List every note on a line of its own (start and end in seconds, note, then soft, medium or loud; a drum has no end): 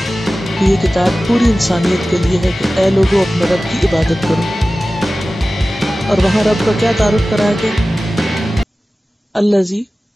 0.06 0.20 A1 medium
0.06 0.25 A2 medium
0.06 0.25 E3 medium
0.06 0.27 A4 loud
0.06 ride medium
0.26 0.41 A1 medium
0.26 0.45 A2 medium
0.26 0.45 E3 medium
0.26 snare loud
0.26 ride medium
0.46 0.60 A1 medium
0.46 0.65 A2 loud
0.46 0.66 E3 medium
0.46 0.66 A3 loud
0.46 ride medium
0.57 0.68 A5 medium
0.66 0.80 A1 medium
0.66 0.84 A2 medium
0.66 0.85 E3 medium
0.66 0.82 F#5 medium
0.66 kick medium
0.66 ride medium
0.82 0.94 E5 loud
0.82 kick medium
0.82 ride medium
0.86 1.00 A1 medium
0.86 1.04 A2 medium
0.86 1.05 E3 medium
0.96 1.07 C#5 medium
1.05 1.33 A1 medium
1.05 1.24 A2 medium
1.05 1.24 E3 medium
1.05 1.21 B4 medium
1.05 snare loud
1.05 ride loud
1.21 1.33 A4 loud
1.21 ride medium
1.26 1.44 A2 medium
1.26 1.45 E3 medium
1.26 1.45 A3 medium
1.35 1.47 F#4 medium
1.45 1.59 A1 medium
1.45 1.63 A2 medium
1.45 1.64 E3 medium
1.45 2.23 A4 loud
1.45 kick loud
1.45 ride loud
1.65 1.79 A1 medium
1.65 1.83 A2 medium
1.65 1.84 E3 medium
1.65 ride medium
1.84 2.13 E2 medium
1.84 2.04 A2 medium
1.84 2.04 E3 medium
1.84 2.05 A3 medium
1.84 snare loud
1.84 ride loud
2.03 2.23 A2 medium
2.03 2.23 E3 medium
2.03 ride medium
2.23 2.51 A1 medium
2.23 2.43 A2 medium
2.23 2.43 E3 medium
2.23 kick medium
2.23 ride loud
2.43 2.63 A2 medium
2.43 2.64 E3 medium
2.43 2.64 A3 loud
2.43 kick medium
2.43 ride medium
2.63 2.78 E1 medium
2.63 2.83 E2 medium
2.63 2.84 B2 loud
2.63 2.84 E3 loud
2.63 snare loud
2.63 ride loud
2.83 2.98 E1 medium
2.83 3.02 E2 medium
2.83 3.02 B2 medium
2.83 ride medium
3.03 3.17 A1 medium
3.03 3.23 A2 loud
3.03 3.24 E3 medium
3.03 3.24 A3 loud
3.03 3.44 A4 loud
3.03 kick loud
3.03 crash loud
3.22 3.37 A1 medium
3.22 3.42 A2 medium
3.22 3.43 E3 medium
3.22 ride medium
3.42 3.57 A1 medium
3.42 3.62 A2 medium
3.42 3.62 E3 medium
3.42 snare loud
3.42 ride medium
3.46 3.64 E5 medium
3.62 3.76 A1 loud
3.62 3.83 A2 loud
3.62 3.83 E3 loud
3.62 3.83 A3 loud
3.62 ride medium
3.67 3.84 G5 medium
3.82 3.96 A1 medium
3.82 4.02 A2 medium
3.82 4.02 E3 medium
3.82 4.06 E5 loud
3.82 kick medium
3.82 ride medium
4.02 4.16 A1 medium
4.02 4.21 A2 medium
4.02 4.21 E3 medium
4.02 4.23 G5 medium
4.02 kick medium
4.02 ride medium
4.22 4.50 A1 medium
4.22 4.40 A2 medium
4.22 4.40 E3 medium
4.22 5.01 A5 loud
4.22 snare loud
4.22 ride loud
4.42 4.61 A2 medium
4.42 4.61 E3 medium
4.42 4.62 A3 loud
4.42 ride medium
4.61 4.75 A1 medium
4.61 4.80 A2 medium
4.61 4.80 E3 medium
4.61 kick loud
4.61 ride loud
4.81 4.95 A1 medium
4.81 5.00 A2 medium
4.81 5.01 E3 medium
4.81 ride medium
5.01 5.29 F#1 medium
5.01 5.21 A2 medium
5.01 5.21 E3 loud
5.01 5.21 A3 loud
5.01 snare loud
5.01 ride loud
5.21 5.40 A2 medium
5.21 5.40 E3 medium
5.21 ride medium
5.41 5.68 G1 medium
5.41 5.60 G2 medium
5.41 5.60 D3 medium
5.41 5.60 G3 loud
5.41 6.19 G5 loud
5.41 kick medium
5.41 ride loud
5.61 5.80 G2 medium
5.61 5.79 D3 loud
5.61 5.80 G3 loud
5.61 kick medium
5.61 snare soft
5.61 ride medium
5.80 5.94 D2 medium
5.80 5.99 D3 medium
5.80 6.00 A3 loud
5.80 6.00 D4 loud
5.80 snare loud
5.80 ride loud
6.00 6.14 G#1 medium
6.00 6.19 D3 medium
6.00 6.19 A3 medium
6.00 ride medium
6.19 6.33 A1 medium
6.19 6.39 A2 medium
6.19 6.39 E3 loud
6.19 6.40 A3 loud
6.19 kick loud
6.19 crash loud
6.24 6.41 C5 loud
6.40 6.53 A1 medium
6.40 6.58 A2 medium
6.40 6.58 E3 medium
6.40 6.60 A4 medium
6.40 ride medium
6.59 6.73 A1 medium
6.59 6.77 A2 medium
6.59 6.77 E3 medium
6.59 7.76 A4 loud
6.59 snare loud
6.59 ride loud
6.78 6.93 A1 medium
6.78 6.97 A2 loud
6.78 6.98 E3 loud
6.78 6.98 A3 loud
6.78 ride medium
6.98 7.13 A1 medium
6.98 7.17 A2 medium
6.98 7.17 E3 medium
6.98 kick medium
6.98 ride medium
7.18 7.32 A1 medium
7.18 7.37 A2 medium
7.18 7.37 E3 medium
7.18 kick medium
7.18 ride medium
7.37 7.65 A1 medium
7.37 7.56 A2 medium
7.37 7.57 E3 medium
7.37 snare loud
7.37 ride loud
7.58 7.76 A2 medium
7.58 7.77 E3 loud
7.58 7.78 A3 loud
7.58 ride medium
7.78 7.92 A1 medium
7.78 7.96 A2 medium
7.78 7.96 E3 medium
7.78 kick loud
7.78 ride loud
7.97 8.11 A1 medium
7.97 8.16 A2 medium
7.97 8.16 E3 medium
7.97 ride medium
8.17 8.45 E2 medium
8.17 8.35 A2 medium
8.17 8.36 E3 medium
8.17 8.37 A3 loud
8.17 snare loud
8.17 ride medium
8.36 8.55 A2 medium
8.36 8.55 E3 medium
8.36 ride medium
8.57 8.63 A1 medium
8.57 8.63 A2 medium
8.57 8.63 E3 medium
8.57 8.63 G5 loud
8.57 kick medium
8.57 ride loud